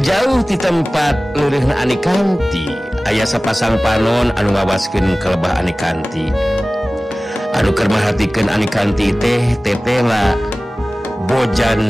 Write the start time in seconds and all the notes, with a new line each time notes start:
Already playing: G#1
0.06 D#3 G#3 B3 D#4 A#4, davul high
0.31 D#2 G#4, davul low
0.46 davul high
0.58 D#3 G#3 B3 D#4, davul high
0.71 G4
0.83 D#3 G#3 B3 D#4 A#4, davul high
0.98 davul high
1.08 G#1 B4, davul low
1.36 D#3 G#3 B3 D#4 G4, davul high
1.60 D#2 G#4, davul low
1.78 davul high
1.88 D#3 G#3 B3 D#4, davul high
2.14 D#3 G#3 B3 D#4, davul high
2.27 davul high
2.38 D#2 A#4, davul low
2.67 D#3 G3 A#3 D#4 B4, davul high
2.92 A#1 A#4, davul low
3.03 B4, davul high
3.16 D#3 G3 A#3 D#4 A#4, davul high
3.36 G#4
3.44 D#3 G3 A#3 D#4, davul high
3.48 B4
3.56 davul high
3.68 C#2, davul low
3.73 C#5
3.83 davul high
3.96 E3 G#3 C#4 E4, davul high
4.01 G#4
4.22 G#1, davul low
4.27 A#4
4.36 davul high
4.48 E3 G#3 C#4 E4, davul high
4.62 davul high
4.72 E3 G#3 C#4 E4, davul high
4.86 davul high
4.97 G#1 B4, davul low
5.25 D#3 G#3 B3 D#4 C#5, davul high
5.53 D#2 B4, davul low
5.67 davul high
5.77 D#3 G#3 B3 D#4, davul high
5.94 A#4 B4
6.02 D#3 G#3 B3 D#4 A#4, davul high
6.06 B4
6.18 davul high
6.28 G#1, davul low
6.33 C#5
6.57 D#3 G#3 B3 D#4, davul high
6.63 D#5
6.83 D#2 C#5, davul low
6.99 davul high
7.09 D#3 G#3 B3 D#4, davul high
7.26 B4
7.33 D#3 G#3 B3 D#4, davul high
7.38 D#5
7.50 davul high
7.60 D#2 G4, davul low
7.81 A#4
7.87 D#3 G3 A#3 D#4 G#4, davul high
8.14 A#1 G4, davul low
8.29 davul high
8.40 D#3 G3 A#3 D#4, davul high
8.45 G#4
8.65 D#3 G3 A#3 D#4 A#4, davul high
8.80 davul high
8.92 G#1 G#4, davul low
9.18 D#3 G#3 B3 D#4, davul high
9.46 D#2, davul low
9.72 D#3 G#3 B3 D#4, davul high
9.97 D#3 G#3 B3 D#4, davul high
10.12 davul high
10.21 G#1 D#4 G#4, davul low
10.51 D#3 G#3 B3 D#4 G4 A#4, davul high
10.76 D#2 D#4 G#4, davul low
10.93 davul high
11.03 D#3 G#3 B3 D#4, davul high
11.17 D#4 G4
11.28 D#3 G#3 B3 D#4 G4 A#4, davul high
11.41 davul high
11.53 G#1 G#4 B4, davul low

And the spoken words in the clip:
jauh di tempat lurih Anikanti. Ayah sapasang panon anu ngawaskin kelebah Anikanti. Anu kermahatikan Anikanti teh tetela bojan